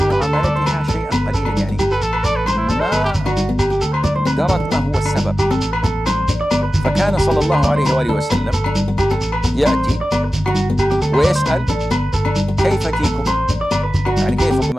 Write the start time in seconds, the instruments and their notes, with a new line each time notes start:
Already playing: fingered electric bass G1
0.00 trumpet G4
0.10 clean electric guitar G4, trumpet B4, muted steel-string acoustic guitar stroke, shekere
0.21 fingered electric bass D2, trumpet A4, clean electric guitar A4, muted conga, shekere
0.33 clean electric guitar C5, low agogo
0.44 steel-string acoustic guitar B3, clean electric guitar D5, high conga, shekere
0.56 clean electric guitar C5
0.66 clean electric guitar B4, muted steel-string acoustic guitar stroke, high conga, low agogo, shekere
0.88 fingered electric bass A1, clean electric guitar A4, muted steel-string acoustic guitar stroke, muted conga, shekere
1.11 fingered electric bass G1, steel-string acoustic guitar B3, clean electric guitar B4, muted conga, low agogo, shekere
1.34 fingered electric bass G1, clean electric guitar A4, muted conga, shekere
1.45 steel-string acoustic guitar D4, low agogo
1.57 high conga, shekere
1.69 steel-string acoustic guitar B3
1.79 clean electric guitar G4, high conga, low agogo, shekere
1.91 clean electric guitar A4, trumpet B4, shekere
2.01 fingered electric bass A1, trumpet A4, muted conga, shekere
2.13 clean electric guitar B4, low agogo
2.24 clean electric guitar A4, trumpet D5, muted steel-string acoustic guitar stroke, shekere
2.36 trumpet B4
2.46 steel-string acoustic guitar C4, clean electric guitar C5, trumpet C5, high conga, low agogo, shekere
2.57 trumpet E4
2.69 fingered electric bass A1, steel-string acoustic guitar D4, trumpet A4, muted conga, shekere
2.80 clean electric guitar A4, trumpet C5
2.92 fingered electric bass G1, steel-string acoustic guitar B3, trumpet B4, muted conga, low agogo, shekere
3.03 trumpet G4, clean electric guitar B4
3.14 fingered electric bass G1, muted conga, low conga, shekere
3.26 steel-string acoustic guitar D4, clean electric guitar F#4, low agogo, shekere
3.37 high conga, shekere
3.49 steel-string acoustic guitar B3
3.59 clean electric guitar G4, low agogo, shekere
3.70 steel-string acoustic guitar C4, clean electric guitar G4, shekere
3.81 fingered electric bass D2, clean electric guitar A4, muted conga, shekere
3.93 clean electric guitar C5, low agogo
4.04 steel-string acoustic guitar B3, clean electric guitar D5, high conga, shekere
4.16 clean electric guitar C5, high conga
4.25 steel-string acoustic guitar C4, clean electric guitar B4, high conga, low agogo, shekere
4.38 high conga
4.49 fingered electric bass A1, steel-string acoustic guitar D4, clean electric guitar A4, low conga, shekere
4.60 low conga
4.71 fingered electric bass G1, steel-string acoustic guitar B3, muted clean electric guitar stroke, muted conga, low agogo, shekere
4.94 fingered electric bass G1, clean electric guitar A4, muted conga, shekere
5.05 steel-string acoustic guitar D4, low agogo
5.17 high conga, shekere
5.39 clean electric guitar G4, high conga, low agogo, shekere
5.51 steel-string acoustic guitar C4, clean electric guitar A4, shekere
5.61 fingered electric bass A1, muted conga, shekere
5.73 clean electric guitar B4, low agogo
5.84 steel-string acoustic guitar B3, clean electric guitar A4, shekere
6.06 steel-string acoustic guitar C4, clean electric guitar C5, high conga, low agogo, shekere
6.28 fingered electric bass A1, steel-string acoustic guitar D4, muted conga, shekere
6.41 clean electric guitar D5
6.51 fingered electric bass G1, steel-string acoustic guitar B3, muted conga, low agogo, shekere
6.63 clean electric guitar B4
6.74 fingered electric bass G1, muted conga, low conga, shekere
6.85 clean electric guitar D4, muted steel-string acoustic guitar stroke, low agogo
6.95 high conga, shekere
7.08 muted steel-string acoustic guitar stroke
7.17 clean electric guitar G4, low agogo, shekere
7.30 steel-string acoustic guitar C4, clean electric guitar G4, shekere
7.40 fingered electric bass D2, clean electric guitar A4, muted conga, shekere
7.52 clean electric guitar C5, low agogo
7.63 steel-string acoustic guitar B3, clean electric guitar D5, high conga, shekere
7.76 clean electric guitar C5
7.85 steel-string acoustic guitar C4, clean electric guitar B4, high conga, low agogo, shekere
8.08 fingered electric bass D2, steel-string acoustic guitar D4, clean electric guitar A4, muted conga
8.30 fingered electric bass G1, steel-string acoustic guitar B3, clean electric guitar B4, muted conga, low agogo, shekere
8.53 fingered electric bass G1, clean electric guitar A4, muted conga, shekere
8.64 steel-string acoustic guitar D4, low agogo
8.75 high conga, shekere
8.88 steel-string acoustic guitar B3
8.98 clean electric guitar G4, high conga, low agogo, shekere
9.10 steel-string acoustic guitar C4, clean electric guitar A4, shekere
9.21 fingered electric bass A1, muted conga, shekere
9.32 clean electric guitar B4, low agogo
9.43 steel-string acoustic guitar B3, muted clean electric guitar stroke, shekere
9.65 steel-string acoustic guitar C4, clean electric guitar C5, high conga, low agogo, shekere
9.88 fingered electric bass A1, steel-string acoustic guitar D4, muted conga, shekere
10.01 clean electric guitar D5
10.11 fingered electric bass G1, steel-string acoustic guitar B3, muted conga, low agogo, shekere
10.24 muted clean electric guitar stroke
10.33 fingered electric bass G1, muted conga, low conga, shekere
10.46 clean electric guitar F#4, muted steel-string acoustic guitar stroke, low agogo
10.55 high conga, shekere
10.70 steel-string acoustic guitar B3
10.78 clean electric guitar G4, low agogo, shekere
10.90 steel-string acoustic guitar C4, clean electric guitar G4, shekere
11.01 fingered electric bass D2, clean electric guitar A4, muted conga, shekere
11.13 clean electric guitar C5, low agogo
11.23 clean electric guitar D5, high conga, shekere
11.35 clean electric guitar C5, shekere
11.46 fingered electric bass B1, steel-string acoustic guitar C4, clean electric guitar B4, high conga, low agogo, shekere
11.68 fingered electric bass A1, steel-string acoustic guitar D4, clean electric guitar A4, muted conga, shekere
11.80 shekere
11.90 fingered electric bass G1, steel-string acoustic guitar B3, clean electric guitar B4, muted conga, low agogo, shekere
12.13 fingered electric bass G1, clean electric guitar A4, muted conga, shekere
12.25 steel-string acoustic guitar D4, low agogo
12.36 high conga, shekere
12.48 muted steel-string acoustic guitar stroke
12.58 clean electric guitar G4, low agogo, shekere
12.71 steel-string acoustic guitar C4, clean electric guitar A4, shekere
12.81 fingered electric bass A1, muted conga, shekere
12.93 clean electric guitar B4, low agogo
13.04 steel-string acoustic guitar B3, clean electric guitar A4, shekere
13.26 steel-string acoustic guitar C4, clean electric guitar C5, high conga, low agogo, shekere
13.49 fingered electric bass A1, steel-string acoustic guitar D4, muted conga, shekere
13.61 clean electric guitar D5
13.71 fingered electric bass G1, steel-string acoustic guitar B3, muted conga, low agogo, shekere
13.83 clean electric guitar B4
13.94 fingered electric bass G1, muted conga, low conga, shekere
14.05 steel-string acoustic guitar D4, clean electric guitar F#4, low agogo
14.17 high conga, shekere
14.29 steel-string acoustic guitar B3
14.38 clean electric guitar G4, low agogo, shekere
14.51 steel-string acoustic guitar C4, clean electric guitar G4, shekere
14.62 fingered electric bass D2, clean electric guitar A4, muted conga, shekere